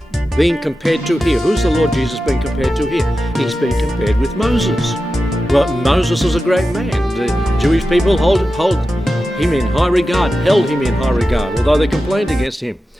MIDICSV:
0, 0, Header, 1, 7, 480
1, 0, Start_track
1, 0, Key_signature, -2, "major"
1, 0, Tempo, 714286
1, 813, Time_signature, 4, 2, 24, 8
1, 8374, End_track
2, 0, Start_track
2, 0, Title_t, "Digital synth lead"
2, 0, Program_c, 0, 84
2, 813, Note_on_c, 0, 77, 109
2, 1677, Note_off_c, 0, 77, 0
2, 1773, Note_on_c, 0, 81, 96
2, 2071, Note_off_c, 0, 81, 0
2, 2253, Note_on_c, 0, 82, 104
2, 2877, Note_off_c, 0, 82, 0
2, 2974, Note_on_c, 0, 81, 103
2, 3598, Note_off_c, 0, 81, 0
2, 3694, Note_on_c, 0, 77, 99
2, 3991, Note_off_c, 0, 77, 0
2, 4654, Note_on_c, 0, 79, 109
2, 5518, Note_off_c, 0, 79, 0
2, 5614, Note_on_c, 0, 81, 99
2, 5912, Note_off_c, 0, 81, 0
2, 6093, Note_on_c, 0, 84, 103
2, 6717, Note_off_c, 0, 84, 0
2, 6814, Note_on_c, 0, 82, 109
2, 7437, Note_off_c, 0, 82, 0
2, 7534, Note_on_c, 0, 81, 94
2, 7831, Note_off_c, 0, 81, 0
2, 8374, End_track
3, 0, Start_track
3, 0, Title_t, "Electric grand piano"
3, 0, Program_c, 1, 2
3, 813, Note_on_c, 1, 65, 100
3, 1677, Note_off_c, 1, 65, 0
3, 1773, Note_on_c, 1, 69, 90
3, 2071, Note_off_c, 1, 69, 0
3, 2252, Note_on_c, 1, 70, 92
3, 2877, Note_off_c, 1, 70, 0
3, 2972, Note_on_c, 1, 69, 101
3, 3597, Note_off_c, 1, 69, 0
3, 3693, Note_on_c, 1, 65, 96
3, 3991, Note_off_c, 1, 65, 0
3, 4653, Note_on_c, 1, 67, 101
3, 5517, Note_off_c, 1, 67, 0
3, 5613, Note_on_c, 1, 69, 88
3, 5911, Note_off_c, 1, 69, 0
3, 6093, Note_on_c, 1, 72, 93
3, 6717, Note_off_c, 1, 72, 0
3, 6813, Note_on_c, 1, 70, 101
3, 7437, Note_off_c, 1, 70, 0
3, 7533, Note_on_c, 1, 69, 91
3, 7831, Note_off_c, 1, 69, 0
3, 8374, End_track
4, 0, Start_track
4, 0, Title_t, "Analog synth pad"
4, 0, Program_c, 2, 89
4, 0, Note_on_c, 2, 53, 79
4, 0, Note_on_c, 2, 55, 75
4, 0, Note_on_c, 2, 62, 95
4, 306, Note_off_c, 2, 62, 0
4, 307, Note_off_c, 2, 53, 0
4, 319, Note_off_c, 2, 55, 0
4, 814, Note_on_c, 2, 53, 83
4, 814, Note_on_c, 2, 58, 80
4, 814, Note_on_c, 2, 62, 92
4, 4627, Note_off_c, 2, 53, 0
4, 4627, Note_off_c, 2, 58, 0
4, 4627, Note_off_c, 2, 62, 0
4, 4652, Note_on_c, 2, 57, 78
4, 4653, Note_on_c, 2, 55, 86
4, 4653, Note_on_c, 2, 65, 96
4, 6554, Note_off_c, 2, 57, 0
4, 6554, Note_off_c, 2, 65, 0
4, 6573, Note_on_c, 2, 60, 77
4, 6573, Note_on_c, 2, 62, 88
4, 8374, Note_off_c, 2, 55, 0
4, 8374, Note_off_c, 2, 60, 0
4, 8374, Note_off_c, 2, 62, 0
4, 8374, End_track
5, 0, Start_track
5, 0, Title_t, "Clean electric guitar"
5, 0, Program_c, 3, 27
5, 93, Note_on_c, 3, 62, 73
5, 153, Note_off_c, 3, 62, 0
5, 213, Note_on_c, 3, 62, 100
5, 273, Note_off_c, 3, 62, 0
5, 333, Note_on_c, 3, 62, 86
5, 423, Note_off_c, 3, 62, 0
5, 573, Note_on_c, 3, 65, 70
5, 663, Note_off_c, 3, 65, 0
5, 693, Note_on_c, 3, 65, 72
5, 729, Note_off_c, 3, 65, 0
5, 813, Note_on_c, 3, 58, 81
5, 849, Note_off_c, 3, 58, 0
5, 1054, Note_on_c, 3, 58, 78
5, 1114, Note_off_c, 3, 58, 0
5, 1174, Note_on_c, 3, 58, 103
5, 1234, Note_off_c, 3, 58, 0
5, 1294, Note_on_c, 3, 58, 85
5, 1384, Note_off_c, 3, 58, 0
5, 1534, Note_on_c, 3, 62, 79
5, 1624, Note_off_c, 3, 62, 0
5, 1653, Note_on_c, 3, 62, 72
5, 1689, Note_off_c, 3, 62, 0
5, 1774, Note_on_c, 3, 58, 87
5, 1810, Note_off_c, 3, 58, 0
5, 2014, Note_on_c, 3, 58, 75
5, 2074, Note_off_c, 3, 58, 0
5, 2134, Note_on_c, 3, 58, 103
5, 2193, Note_off_c, 3, 58, 0
5, 2254, Note_on_c, 3, 58, 88
5, 2344, Note_off_c, 3, 58, 0
5, 2494, Note_on_c, 3, 62, 76
5, 2583, Note_off_c, 3, 62, 0
5, 2613, Note_on_c, 3, 62, 72
5, 2649, Note_off_c, 3, 62, 0
5, 2733, Note_on_c, 3, 58, 82
5, 2769, Note_off_c, 3, 58, 0
5, 2974, Note_on_c, 3, 58, 75
5, 3034, Note_off_c, 3, 58, 0
5, 3094, Note_on_c, 3, 58, 108
5, 3154, Note_off_c, 3, 58, 0
5, 3214, Note_on_c, 3, 58, 86
5, 3303, Note_off_c, 3, 58, 0
5, 3453, Note_on_c, 3, 62, 78
5, 3543, Note_off_c, 3, 62, 0
5, 3574, Note_on_c, 3, 62, 71
5, 3610, Note_off_c, 3, 62, 0
5, 3693, Note_on_c, 3, 58, 87
5, 3729, Note_off_c, 3, 58, 0
5, 3934, Note_on_c, 3, 58, 77
5, 3994, Note_off_c, 3, 58, 0
5, 4054, Note_on_c, 3, 58, 105
5, 4113, Note_off_c, 3, 58, 0
5, 4174, Note_on_c, 3, 58, 88
5, 4264, Note_off_c, 3, 58, 0
5, 4413, Note_on_c, 3, 62, 76
5, 4503, Note_off_c, 3, 62, 0
5, 4533, Note_on_c, 3, 62, 78
5, 4569, Note_off_c, 3, 62, 0
5, 4653, Note_on_c, 3, 53, 87
5, 4689, Note_off_c, 3, 53, 0
5, 4893, Note_on_c, 3, 53, 80
5, 4953, Note_off_c, 3, 53, 0
5, 5013, Note_on_c, 3, 53, 109
5, 5073, Note_off_c, 3, 53, 0
5, 5133, Note_on_c, 3, 53, 89
5, 5223, Note_off_c, 3, 53, 0
5, 5373, Note_on_c, 3, 57, 77
5, 5463, Note_off_c, 3, 57, 0
5, 5492, Note_on_c, 3, 57, 76
5, 5529, Note_off_c, 3, 57, 0
5, 5613, Note_on_c, 3, 53, 88
5, 5649, Note_off_c, 3, 53, 0
5, 5852, Note_on_c, 3, 53, 74
5, 5913, Note_off_c, 3, 53, 0
5, 5973, Note_on_c, 3, 53, 106
5, 6033, Note_off_c, 3, 53, 0
5, 6093, Note_on_c, 3, 53, 86
5, 6183, Note_off_c, 3, 53, 0
5, 6333, Note_on_c, 3, 57, 77
5, 6423, Note_off_c, 3, 57, 0
5, 6453, Note_on_c, 3, 57, 74
5, 6489, Note_off_c, 3, 57, 0
5, 6573, Note_on_c, 3, 60, 89
5, 6609, Note_off_c, 3, 60, 0
5, 6813, Note_on_c, 3, 60, 82
5, 6873, Note_off_c, 3, 60, 0
5, 6933, Note_on_c, 3, 60, 106
5, 6993, Note_off_c, 3, 60, 0
5, 7053, Note_on_c, 3, 60, 86
5, 7143, Note_off_c, 3, 60, 0
5, 7293, Note_on_c, 3, 62, 76
5, 7383, Note_off_c, 3, 62, 0
5, 7413, Note_on_c, 3, 62, 73
5, 7449, Note_off_c, 3, 62, 0
5, 7533, Note_on_c, 3, 60, 90
5, 7569, Note_off_c, 3, 60, 0
5, 7773, Note_on_c, 3, 72, 74
5, 7833, Note_off_c, 3, 72, 0
5, 7893, Note_on_c, 3, 60, 79
5, 7953, Note_off_c, 3, 60, 0
5, 8013, Note_on_c, 3, 60, 87
5, 8049, Note_off_c, 3, 60, 0
5, 8252, Note_on_c, 3, 60, 101
5, 8343, Note_off_c, 3, 60, 0
5, 8374, End_track
6, 0, Start_track
6, 0, Title_t, "Analog synth bass"
6, 0, Program_c, 4, 38
6, 93, Note_on_c, 4, 38, 97
6, 188, Note_off_c, 4, 38, 0
6, 213, Note_on_c, 4, 38, 81
6, 308, Note_off_c, 4, 38, 0
6, 813, Note_on_c, 4, 34, 102
6, 908, Note_off_c, 4, 34, 0
6, 1052, Note_on_c, 4, 34, 95
6, 1148, Note_off_c, 4, 34, 0
6, 1173, Note_on_c, 4, 34, 88
6, 1268, Note_off_c, 4, 34, 0
6, 1293, Note_on_c, 4, 34, 104
6, 1389, Note_off_c, 4, 34, 0
6, 1533, Note_on_c, 4, 34, 93
6, 1629, Note_off_c, 4, 34, 0
6, 1653, Note_on_c, 4, 34, 83
6, 1748, Note_off_c, 4, 34, 0
6, 1773, Note_on_c, 4, 34, 104
6, 1868, Note_off_c, 4, 34, 0
6, 2013, Note_on_c, 4, 46, 104
6, 2108, Note_off_c, 4, 46, 0
6, 2133, Note_on_c, 4, 34, 88
6, 2229, Note_off_c, 4, 34, 0
6, 2253, Note_on_c, 4, 46, 104
6, 2348, Note_off_c, 4, 46, 0
6, 2493, Note_on_c, 4, 34, 93
6, 2588, Note_off_c, 4, 34, 0
6, 2613, Note_on_c, 4, 34, 85
6, 2708, Note_off_c, 4, 34, 0
6, 2733, Note_on_c, 4, 34, 106
6, 2828, Note_off_c, 4, 34, 0
6, 2974, Note_on_c, 4, 34, 99
6, 3069, Note_off_c, 4, 34, 0
6, 3093, Note_on_c, 4, 34, 84
6, 3189, Note_off_c, 4, 34, 0
6, 3213, Note_on_c, 4, 46, 112
6, 3308, Note_off_c, 4, 46, 0
6, 3453, Note_on_c, 4, 34, 92
6, 3548, Note_off_c, 4, 34, 0
6, 3573, Note_on_c, 4, 34, 85
6, 3668, Note_off_c, 4, 34, 0
6, 3693, Note_on_c, 4, 34, 101
6, 3789, Note_off_c, 4, 34, 0
6, 3933, Note_on_c, 4, 29, 101
6, 4029, Note_off_c, 4, 29, 0
6, 4052, Note_on_c, 4, 46, 82
6, 4148, Note_off_c, 4, 46, 0
6, 4173, Note_on_c, 4, 34, 102
6, 4268, Note_off_c, 4, 34, 0
6, 4413, Note_on_c, 4, 46, 91
6, 4509, Note_off_c, 4, 46, 0
6, 4532, Note_on_c, 4, 34, 80
6, 4628, Note_off_c, 4, 34, 0
6, 4653, Note_on_c, 4, 34, 101
6, 4749, Note_off_c, 4, 34, 0
6, 4893, Note_on_c, 4, 34, 103
6, 4989, Note_off_c, 4, 34, 0
6, 5014, Note_on_c, 4, 34, 88
6, 5109, Note_off_c, 4, 34, 0
6, 5133, Note_on_c, 4, 34, 108
6, 5229, Note_off_c, 4, 34, 0
6, 5373, Note_on_c, 4, 34, 100
6, 5468, Note_off_c, 4, 34, 0
6, 5493, Note_on_c, 4, 34, 85
6, 5588, Note_off_c, 4, 34, 0
6, 5613, Note_on_c, 4, 34, 105
6, 5708, Note_off_c, 4, 34, 0
6, 5853, Note_on_c, 4, 46, 99
6, 5948, Note_off_c, 4, 46, 0
6, 5973, Note_on_c, 4, 34, 82
6, 6068, Note_off_c, 4, 34, 0
6, 6094, Note_on_c, 4, 46, 97
6, 6189, Note_off_c, 4, 46, 0
6, 6333, Note_on_c, 4, 34, 94
6, 6428, Note_off_c, 4, 34, 0
6, 6454, Note_on_c, 4, 34, 84
6, 6549, Note_off_c, 4, 34, 0
6, 6573, Note_on_c, 4, 34, 103
6, 6668, Note_off_c, 4, 34, 0
6, 6813, Note_on_c, 4, 34, 98
6, 6908, Note_off_c, 4, 34, 0
6, 6933, Note_on_c, 4, 34, 83
6, 7028, Note_off_c, 4, 34, 0
6, 7053, Note_on_c, 4, 46, 109
6, 7148, Note_off_c, 4, 46, 0
6, 7293, Note_on_c, 4, 34, 93
6, 7388, Note_off_c, 4, 34, 0
6, 7412, Note_on_c, 4, 34, 84
6, 7508, Note_off_c, 4, 34, 0
6, 7533, Note_on_c, 4, 41, 106
6, 7628, Note_off_c, 4, 41, 0
6, 7773, Note_on_c, 4, 41, 99
6, 7868, Note_off_c, 4, 41, 0
6, 7892, Note_on_c, 4, 34, 84
6, 7988, Note_off_c, 4, 34, 0
6, 8013, Note_on_c, 4, 34, 103
6, 8108, Note_off_c, 4, 34, 0
6, 8253, Note_on_c, 4, 34, 88
6, 8348, Note_off_c, 4, 34, 0
6, 8374, End_track
7, 0, Start_track
7, 0, Title_t, "Drums"
7, 93, Note_on_c, 9, 36, 100
7, 93, Note_on_c, 9, 42, 93
7, 160, Note_off_c, 9, 36, 0
7, 160, Note_off_c, 9, 42, 0
7, 214, Note_on_c, 9, 42, 39
7, 281, Note_off_c, 9, 42, 0
7, 573, Note_on_c, 9, 38, 98
7, 641, Note_off_c, 9, 38, 0
7, 813, Note_on_c, 9, 36, 109
7, 814, Note_on_c, 9, 42, 73
7, 814, Note_on_c, 9, 49, 108
7, 880, Note_off_c, 9, 36, 0
7, 881, Note_off_c, 9, 42, 0
7, 881, Note_off_c, 9, 49, 0
7, 934, Note_on_c, 9, 42, 38
7, 1001, Note_off_c, 9, 42, 0
7, 1054, Note_on_c, 9, 42, 99
7, 1121, Note_off_c, 9, 42, 0
7, 1174, Note_on_c, 9, 42, 40
7, 1241, Note_off_c, 9, 42, 0
7, 1294, Note_on_c, 9, 38, 121
7, 1294, Note_on_c, 9, 42, 73
7, 1361, Note_off_c, 9, 38, 0
7, 1361, Note_off_c, 9, 42, 0
7, 1414, Note_on_c, 9, 42, 41
7, 1481, Note_off_c, 9, 42, 0
7, 1534, Note_on_c, 9, 42, 98
7, 1601, Note_off_c, 9, 42, 0
7, 1654, Note_on_c, 9, 42, 44
7, 1721, Note_off_c, 9, 42, 0
7, 1773, Note_on_c, 9, 36, 115
7, 1774, Note_on_c, 9, 42, 73
7, 1840, Note_off_c, 9, 36, 0
7, 1841, Note_off_c, 9, 42, 0
7, 1894, Note_on_c, 9, 42, 41
7, 1961, Note_off_c, 9, 42, 0
7, 2013, Note_on_c, 9, 36, 111
7, 2014, Note_on_c, 9, 42, 95
7, 2080, Note_off_c, 9, 36, 0
7, 2081, Note_off_c, 9, 42, 0
7, 2134, Note_on_c, 9, 42, 44
7, 2201, Note_off_c, 9, 42, 0
7, 2254, Note_on_c, 9, 38, 118
7, 2254, Note_on_c, 9, 42, 69
7, 2321, Note_off_c, 9, 38, 0
7, 2321, Note_off_c, 9, 42, 0
7, 2374, Note_on_c, 9, 42, 41
7, 2441, Note_off_c, 9, 42, 0
7, 2493, Note_on_c, 9, 36, 62
7, 2494, Note_on_c, 9, 46, 85
7, 2560, Note_off_c, 9, 36, 0
7, 2561, Note_off_c, 9, 46, 0
7, 2614, Note_on_c, 9, 42, 40
7, 2681, Note_off_c, 9, 42, 0
7, 2733, Note_on_c, 9, 36, 124
7, 2734, Note_on_c, 9, 42, 70
7, 2800, Note_off_c, 9, 36, 0
7, 2801, Note_off_c, 9, 42, 0
7, 2854, Note_on_c, 9, 42, 39
7, 2921, Note_off_c, 9, 42, 0
7, 2974, Note_on_c, 9, 38, 61
7, 2974, Note_on_c, 9, 42, 98
7, 3041, Note_off_c, 9, 38, 0
7, 3041, Note_off_c, 9, 42, 0
7, 3095, Note_on_c, 9, 42, 42
7, 3162, Note_off_c, 9, 42, 0
7, 3214, Note_on_c, 9, 38, 127
7, 3214, Note_on_c, 9, 42, 70
7, 3281, Note_off_c, 9, 38, 0
7, 3281, Note_off_c, 9, 42, 0
7, 3334, Note_on_c, 9, 42, 40
7, 3401, Note_off_c, 9, 42, 0
7, 3454, Note_on_c, 9, 42, 93
7, 3522, Note_off_c, 9, 42, 0
7, 3574, Note_on_c, 9, 42, 42
7, 3641, Note_off_c, 9, 42, 0
7, 3693, Note_on_c, 9, 36, 116
7, 3694, Note_on_c, 9, 42, 75
7, 3760, Note_off_c, 9, 36, 0
7, 3761, Note_off_c, 9, 42, 0
7, 3814, Note_on_c, 9, 42, 44
7, 3881, Note_off_c, 9, 42, 0
7, 3933, Note_on_c, 9, 36, 116
7, 3933, Note_on_c, 9, 42, 95
7, 4000, Note_off_c, 9, 36, 0
7, 4001, Note_off_c, 9, 42, 0
7, 4054, Note_on_c, 9, 42, 43
7, 4121, Note_off_c, 9, 42, 0
7, 4173, Note_on_c, 9, 38, 125
7, 4173, Note_on_c, 9, 42, 71
7, 4241, Note_off_c, 9, 38, 0
7, 4241, Note_off_c, 9, 42, 0
7, 4293, Note_on_c, 9, 42, 40
7, 4361, Note_off_c, 9, 42, 0
7, 4413, Note_on_c, 9, 36, 68
7, 4413, Note_on_c, 9, 46, 79
7, 4480, Note_off_c, 9, 36, 0
7, 4480, Note_off_c, 9, 46, 0
7, 4533, Note_on_c, 9, 42, 43
7, 4600, Note_off_c, 9, 42, 0
7, 4653, Note_on_c, 9, 36, 120
7, 4653, Note_on_c, 9, 42, 68
7, 4720, Note_off_c, 9, 36, 0
7, 4720, Note_off_c, 9, 42, 0
7, 4773, Note_on_c, 9, 42, 37
7, 4840, Note_off_c, 9, 42, 0
7, 4893, Note_on_c, 9, 42, 90
7, 4960, Note_off_c, 9, 42, 0
7, 5013, Note_on_c, 9, 42, 41
7, 5080, Note_off_c, 9, 42, 0
7, 5133, Note_on_c, 9, 38, 127
7, 5133, Note_on_c, 9, 42, 69
7, 5200, Note_off_c, 9, 38, 0
7, 5200, Note_off_c, 9, 42, 0
7, 5253, Note_on_c, 9, 42, 39
7, 5320, Note_off_c, 9, 42, 0
7, 5373, Note_on_c, 9, 42, 89
7, 5441, Note_off_c, 9, 42, 0
7, 5493, Note_on_c, 9, 42, 42
7, 5561, Note_off_c, 9, 42, 0
7, 5613, Note_on_c, 9, 36, 126
7, 5613, Note_on_c, 9, 42, 69
7, 5680, Note_off_c, 9, 36, 0
7, 5680, Note_off_c, 9, 42, 0
7, 5733, Note_on_c, 9, 42, 42
7, 5801, Note_off_c, 9, 42, 0
7, 5853, Note_on_c, 9, 36, 113
7, 5853, Note_on_c, 9, 42, 96
7, 5920, Note_off_c, 9, 36, 0
7, 5920, Note_off_c, 9, 42, 0
7, 5973, Note_on_c, 9, 42, 42
7, 6040, Note_off_c, 9, 42, 0
7, 6093, Note_on_c, 9, 38, 127
7, 6093, Note_on_c, 9, 42, 69
7, 6160, Note_off_c, 9, 38, 0
7, 6160, Note_off_c, 9, 42, 0
7, 6213, Note_on_c, 9, 42, 41
7, 6281, Note_off_c, 9, 42, 0
7, 6333, Note_on_c, 9, 36, 66
7, 6333, Note_on_c, 9, 46, 81
7, 6400, Note_off_c, 9, 36, 0
7, 6400, Note_off_c, 9, 46, 0
7, 6453, Note_on_c, 9, 42, 40
7, 6520, Note_off_c, 9, 42, 0
7, 6573, Note_on_c, 9, 36, 116
7, 6573, Note_on_c, 9, 42, 66
7, 6640, Note_off_c, 9, 36, 0
7, 6640, Note_off_c, 9, 42, 0
7, 6693, Note_on_c, 9, 42, 38
7, 6760, Note_off_c, 9, 42, 0
7, 6813, Note_on_c, 9, 38, 61
7, 6813, Note_on_c, 9, 42, 91
7, 6880, Note_off_c, 9, 38, 0
7, 6880, Note_off_c, 9, 42, 0
7, 6933, Note_on_c, 9, 42, 39
7, 7000, Note_off_c, 9, 42, 0
7, 7053, Note_on_c, 9, 38, 121
7, 7053, Note_on_c, 9, 42, 63
7, 7120, Note_off_c, 9, 38, 0
7, 7120, Note_off_c, 9, 42, 0
7, 7173, Note_on_c, 9, 42, 38
7, 7240, Note_off_c, 9, 42, 0
7, 7293, Note_on_c, 9, 42, 92
7, 7361, Note_off_c, 9, 42, 0
7, 7414, Note_on_c, 9, 42, 40
7, 7481, Note_off_c, 9, 42, 0
7, 7533, Note_on_c, 9, 36, 124
7, 7534, Note_on_c, 9, 42, 67
7, 7600, Note_off_c, 9, 36, 0
7, 7601, Note_off_c, 9, 42, 0
7, 7654, Note_on_c, 9, 42, 39
7, 7721, Note_off_c, 9, 42, 0
7, 7773, Note_on_c, 9, 36, 109
7, 7774, Note_on_c, 9, 42, 96
7, 7840, Note_off_c, 9, 36, 0
7, 7841, Note_off_c, 9, 42, 0
7, 7894, Note_on_c, 9, 42, 41
7, 7961, Note_off_c, 9, 42, 0
7, 8014, Note_on_c, 9, 38, 125
7, 8014, Note_on_c, 9, 42, 65
7, 8081, Note_off_c, 9, 38, 0
7, 8081, Note_off_c, 9, 42, 0
7, 8134, Note_on_c, 9, 42, 41
7, 8201, Note_off_c, 9, 42, 0
7, 8253, Note_on_c, 9, 36, 66
7, 8254, Note_on_c, 9, 46, 85
7, 8320, Note_off_c, 9, 36, 0
7, 8321, Note_off_c, 9, 46, 0
7, 8374, End_track
0, 0, End_of_file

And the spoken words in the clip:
being compared to here? Who's the Lord Jesus being compared to here? He's being compared with Moses. Well, Moses was a great man. The Jewish people hold, hold him in high regard, held him in high regard, although they complained against him.